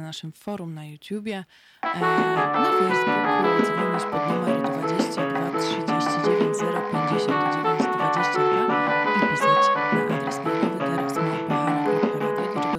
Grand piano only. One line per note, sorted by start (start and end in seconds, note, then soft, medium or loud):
2.00 2.29 F#3 medium
2.00 2.30 F#4 medium
2.00 2.30 A4 medium
2.36 2.65 D3 medium
2.36 2.65 D4 medium
2.36 2.65 D5 medium
2.71 3.00 F#3 medium
2.71 3.00 F#4 medium
2.71 3.00 A4 medium
3.07 3.21 D3 medium
3.07 3.21 D4 medium
3.07 3.21 D5 medium
3.25 3.39 D3 medium
3.25 3.39 D4 medium
3.25 3.39 D5 medium
3.42 3.71 G#3 medium
3.42 3.71 G#4 medium
3.42 3.71 B4 medium
3.77 4.06 G#3 medium
3.77 4.06 G#4 medium
3.77 4.06 B4 medium
4.12 4.26 D3 medium
4.12 4.26 D4 medium
4.12 4.27 D5 medium
4.29 4.44 G#3 medium
4.29 4.44 G#4 medium
4.29 4.44 B4 medium
4.47 4.76 C#3 medium
4.47 4.76 C#4 medium
4.47 4.76 C#5 medium
4.82 5.11 E3 medium
4.82 5.11 E4 medium
4.82 5.11 A4 medium
5.17 5.46 C#3 medium
5.17 5.46 C#4 medium
5.17 5.46 C#5 medium
5.53 5.82 E3 medium
5.53 5.82 E4 medium
5.53 5.82 A4 medium
5.88 6.02 D3 medium
5.88 6.02 D4 medium
5.88 6.03 D5 medium
6.06 6.20 D3 medium
6.06 6.20 D4 medium
6.06 6.20 D5 medium
6.23 6.52 G#3 medium
6.23 6.52 G#4 medium
6.23 6.52 B4 medium
6.59 6.87 G#3 medium
6.59 6.88 G#4 medium
6.59 6.88 B4 medium
6.94 7.08 D3 medium
6.94 7.08 D4 medium
6.94 7.08 D5 medium
7.12 7.26 G#3 medium
7.12 7.26 G#4 medium
7.12 7.26 B4 medium
7.29 7.57 D3 medium
7.29 7.58 D4 medium
7.29 7.58 D5 medium
7.64 7.93 F#3 medium
7.64 7.93 F#4 medium
7.64 7.93 A4 medium
7.99 8.28 D3 medium
7.99 8.28 D4 medium
7.99 8.28 D5 medium
8.34 8.63 F#3 medium
8.34 8.63 F#4 medium
8.34 8.63 A4 medium
8.69 8.83 D3 medium
8.69 8.83 D4 medium
8.69 8.84 D5 medium
8.87 9.01 D3 medium
8.87 9.01 D4 medium
8.87 9.01 D5 medium
9.05 9.34 G#3 medium
9.05 9.34 G#4 medium
9.05 9.34 B4 medium
9.40 9.68 G#3 medium
9.40 9.69 G#4 medium
9.40 9.69 B4 medium
9.75 9.89 D3 medium
9.75 9.89 D4 medium
9.75 9.89 D5 medium
9.93 10.07 G#3 medium
9.93 10.07 G#4 medium
9.93 10.07 B4 medium
10.10 10.39 C#3 medium
10.10 10.39 C#4 medium
10.10 10.39 C#5 medium
10.45 10.74 E3 medium
10.45 10.74 E4 medium
10.45 10.74 A4 medium
10.80 11.09 C#3 medium
10.80 11.09 C#4 medium
10.80 11.09 C#5 medium
11.15 11.44 E3 medium
11.15 11.44 E4 medium
11.15 11.44 A4 medium
11.50 11.64 D3 medium
11.50 11.65 D4 medium
11.50 11.65 D5 medium
11.67 11.82 D3 medium
11.67 11.82 D4 medium
11.67 11.82 D5 medium
11.85 12.14 G#3 medium
11.85 12.14 G#4 medium
11.85 12.14 B4 medium
12.20 12.49 G#3 medium
12.20 12.49 G#4 medium
12.20 12.49 B4 medium
12.55 12.70 D3 medium
12.55 12.70 D4 medium
12.55 12.70 D5 medium